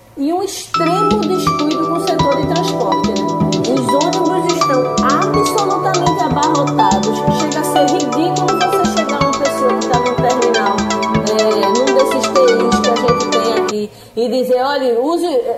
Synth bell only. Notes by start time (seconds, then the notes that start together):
0.74 E6
1.47 D6
2.19 B5
2.92 B5
3.89 B5
4.61 D6
5.34 C#6
6.06 B5
6.79 A5
7.76 F#5
8.48 E6
9.21 C#6
9.94 B5
10.66 B5
11.63 B5
12.36 D6
13.08 D6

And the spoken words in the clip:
e um extremo descuido com o setor de transporte, né? Os ônibus estão absolutamente abarrotados. Chega a ser ridículo você chegar uma pessoa que está num terminal, é, num desses TIs que a gente tem aqui, e dizer, olha, use,